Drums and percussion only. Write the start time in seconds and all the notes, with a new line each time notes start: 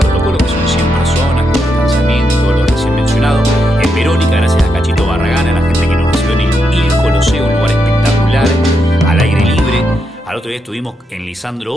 0.01 kick, closed hi-hat
0.39 kick, crash
0.78 closed hi-hat
1.16 closed hi-hat
1.54 snare, closed hi-hat
1.92 closed hi-hat
2.30 closed hi-hat
2.68 kick, closed hi-hat
3.08 closed hi-hat
3.45 snare, closed hi-hat
3.84 snare, closed hi-hat
4.21 closed hi-hat
4.59 kick, closed hi-hat
4.98 kick, closed hi-hat
5.37 closed hi-hat
5.75 closed hi-hat
6.13 snare, closed hi-hat
6.52 closed hi-hat
6.90 closed hi-hat
7.28 kick, closed hi-hat
7.68 closed hi-hat
8.05 snare, closed hi-hat
8.45 snare
8.64 snare
9.01 mid tom
9.20 mid tom
9.39 floor tom
9.58 kick, crash